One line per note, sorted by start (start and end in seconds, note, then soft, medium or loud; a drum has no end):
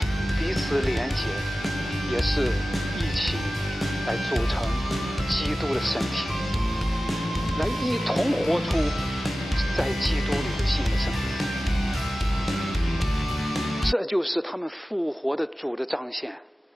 0.01 0.20 G1 medium
0.01 1.38 G2 medium
0.01 0.84 G5 medium
0.01 kick loud
0.01 open hi-hat medium
0.29 0.47 G1 medium
0.29 0.83 B3 medium
0.29 kick medium
0.29 open hi-hat soft
0.55 0.73 G1 medium
0.55 1.38 G3 medium
0.55 snare loud
0.55 open hi-hat medium
0.83 1.01 G1 medium
0.83 2.20 B3 medium
0.83 1.09 A5 medium
0.83 kick medium
0.83 open hi-hat soft
0.97 kick medium
1.11 1.28 G1 medium
1.11 1.64 D4 medium
1.11 1.63 G5 loud
1.11 kick loud
1.11 open hi-hat medium
1.38 1.56 G1 medium
1.38 2.73 G3 medium
1.38 open hi-hat soft
1.64 1.83 G1 medium
1.64 3.01 D4 medium
1.64 1.90 G5 loud
1.64 snare loud
1.64 open hi-hat medium
1.90 2.10 G1 medium
1.90 4.08 G4 medium
1.90 2.19 G5 loud
1.90 open hi-hat medium
2.17 2.37 G1 medium
2.17 3.54 G2 medium
2.17 3.03 G5 loud
2.17 kick loud
2.17 open hi-hat medium
2.46 2.64 G1 medium
2.46 2.99 B3 medium
2.46 kick medium
2.46 open hi-hat medium
2.73 2.92 G1 medium
2.73 3.53 G3 medium
2.73 snare loud
2.73 open hi-hat medium
3.00 3.18 G1 medium
3.00 4.36 B3 medium
3.00 3.28 A5 loud
3.00 kick medium
3.00 open hi-hat soft
3.14 kick medium
3.27 3.46 G1 medium
3.27 3.81 D4 medium
3.27 3.69 G5 medium
3.27 kick medium
3.27 open hi-hat medium
3.54 3.73 G1 medium
3.54 4.36 G3 medium
3.54 open hi-hat medium
3.69 3.82 F#5 medium
3.81 4.00 G1 medium
3.81 4.37 D4 medium
3.81 4.08 G5 medium
3.81 snare loud
3.81 open hi-hat medium
4.09 4.27 B1 medium
4.09 4.36 G4 medium
4.09 4.37 G5 loud
4.09 open hi-hat soft
4.36 4.54 C2 medium
4.36 5.72 C3 medium
4.36 5.19 D5 medium
4.36 kick loud
4.36 open hi-hat medium
4.63 4.82 C2 medium
4.63 5.18 C4 medium
4.63 kick medium
4.63 open hi-hat medium
4.90 5.09 C2 medium
4.90 5.71 G3 medium
4.90 snare loud
4.90 open hi-hat medium
5.18 5.36 C2 loud
5.18 6.82 C4 medium
5.18 5.86 E5 medium
5.18 kick medium
5.18 open hi-hat soft
5.32 kick medium
5.45 5.63 C2 medium
5.45 5.98 E4 medium
5.45 kick medium
5.45 open hi-hat medium
5.72 5.91 C2 medium
5.72 6.54 G3 medium
5.72 open hi-hat soft
5.87 6.28 D5 medium
5.99 6.18 C2 medium
5.99 7.62 E4 medium
5.99 snare loud
5.99 open hi-hat medium
6.26 6.54 G1 medium
6.26 6.53 G4 medium
6.26 open hi-hat soft
6.30 8.14 C5 medium
6.54 6.72 A1 medium
6.54 7.90 A2 medium
6.54 kick loud
6.54 open hi-hat medium
6.81 6.99 A1 medium
6.81 7.35 C4 medium
6.81 kick medium
6.81 open hi-hat soft
7.08 7.26 A1 medium
7.08 7.89 E3 medium
7.08 snare loud
7.08 open hi-hat medium
7.35 7.53 A1 medium
7.35 8.69 C4 medium
7.35 kick medium
7.35 open hi-hat medium
7.49 kick medium
7.62 7.80 A1 loud
7.62 8.15 E4 medium
7.62 kick medium
7.62 open hi-hat medium
7.89 8.07 A1 medium
7.89 8.69 E3 medium
7.89 open hi-hat medium
8.16 8.34 A1 medium
8.16 8.70 E4 medium
8.16 snare loud
8.16 open hi-hat medium
8.43 8.61 A1 medium
8.43 8.70 A4 medium
8.43 open hi-hat soft
8.69 8.90 C2 medium
8.69 8.96 C3 medium
8.69 8.98 E3 loud
8.69 8.98 G3 loud
8.69 8.99 C4 medium
8.69 8.99 G4 loud
8.69 9.20 E5 loud
8.69 kick loud
8.69 crash loud
8.97 9.16 C2 medium
8.97 9.23 C3 medium
8.97 9.24 E3 medium
8.97 9.25 G3 medium
8.97 9.26 C4 medium
8.97 9.26 G4 medium
8.97 open hi-hat medium
9.24 9.44 C2 medium
9.24 9.50 C3 medium
9.24 9.51 E3 medium
9.24 9.51 G3 medium
9.24 9.51 C4 medium
9.24 9.52 G4 medium
9.24 snare loud
9.24 open hi-hat medium
9.50 9.71 C2 loud
9.50 9.76 C3 medium
9.50 9.77 E3 medium
9.50 9.77 G3 medium
9.50 9.78 C4 medium
9.50 9.79 G4 medium
9.50 kick medium
9.50 open hi-hat medium
9.55 9.78 G5 medium
9.77 9.97 C2 loud
9.77 10.02 C3 medium
9.77 10.04 E3 medium
9.77 10.04 G3 medium
9.77 10.05 C4 medium
9.77 10.05 G4 medium
9.77 10.34 B5 medium
9.77 open hi-hat medium
10.04 10.24 C2 medium
10.04 10.29 C3 medium
10.04 10.30 E3 medium
10.04 10.31 G3 loud
10.04 10.32 C4 loud
10.04 10.32 G4 loud
10.04 kick medium
10.04 open hi-hat medium
10.30 10.52 G1 medium
10.30 10.57 C3 medium
10.30 10.58 E3 medium
10.30 10.58 G3 medium
10.30 10.59 C4 medium
10.30 10.59 G4 medium
10.30 10.84 C6 loud
10.30 snare loud
10.30 open hi-hat medium
10.58 10.79 G1 medium
10.58 10.85 C3 medium
10.58 10.86 E3 medium
10.58 10.86 G3 medium
10.58 10.87 C4 medium
10.58 10.87 G4 medium
10.58 kick medium
10.58 open hi-hat medium
10.86 11.06 C2 loud
10.86 11.12 C3 loud
10.86 11.12 E3 medium
10.86 11.13 G3 loud
10.86 11.14 C4 loud
10.86 11.14 G4 loud
10.86 11.15 B5 loud
10.86 kick loud
10.86 open hi-hat medium
11.13 11.33 C2 medium
11.13 11.38 C3 medium
11.13 11.39 E3 medium
11.13 11.40 G3 medium
11.13 11.40 C4 medium
11.13 11.40 G4 medium
11.13 11.41 A5 medium
11.13 open hi-hat medium
11.39 11.60 C2 medium
11.39 11.65 C3 loud
11.39 11.65 E3 medium
11.39 11.65 G3 medium
11.39 11.66 C4 medium
11.39 11.66 G4 loud
11.39 11.68 G5 medium
11.39 snare loud
11.39 open hi-hat medium
11.66 11.86 C2 medium
11.66 11.90 C3 medium
11.66 11.92 E3 medium
11.66 11.92 G3 medium
11.66 11.92 C4 medium
11.66 11.93 G4 medium
11.66 11.96 F#5 medium
11.66 kick medium
11.66 open hi-hat medium
11.91 12.14 C2 medium
11.91 12.18 C3 medium
11.91 12.19 E3 medium
11.91 12.19 G3 medium
11.91 12.20 C4 medium
11.91 12.20 G4 loud
11.91 12.72 E5 medium
11.91 open hi-hat medium
12.19 12.40 C2 medium
12.19 12.45 C3 loud
12.19 12.46 E3 medium
12.19 12.47 G3 loud
12.19 12.46 C4 loud
12.19 12.47 G4 loud
12.19 kick medium
12.19 open hi-hat medium
12.46 12.68 G2 medium
12.46 12.73 C3 medium
12.46 12.72 E3 medium
12.46 12.73 G3 medium
12.46 12.74 C4 medium
12.46 12.74 G4 loud
12.46 snare loud
12.46 open hi-hat medium
12.73 12.94 E2 medium
12.73 13.00 C3 medium
12.73 13.00 E3 medium
12.73 13.01 G3 medium
12.73 13.01 C4 medium
12.73 13.01 G4 medium
12.73 kick medium
12.73 open hi-hat medium
13.01 13.22 D2 medium
13.01 13.28 D3 medium
13.01 13.29 A3 loud
13.01 13.29 D4 loud
13.01 13.30 F#4 loud
13.01 13.85 D5 medium
13.01 kick loud
13.01 open hi-hat medium
13.28 13.49 D2 medium
13.28 13.56 D3 medium
13.28 13.57 A3 medium
13.28 13.57 D4 medium
13.28 13.57 F#4 medium
13.28 open hi-hat medium
13.56 13.76 D2 medium
13.56 13.83 D3 medium
13.56 13.84 A3 medium
13.56 13.84 D4 loud
13.56 13.84 F#4 loud
13.56 snare loud
13.56 open hi-hat medium
13.82 13.93 D2 medium
13.82 13.93 D3 medium
13.82 13.93 A3 medium
13.82 13.93 D4 loud
13.82 13.93 F#4 medium
13.82 13.93 F#5 medium
13.82 kick medium
13.82 open hi-hat medium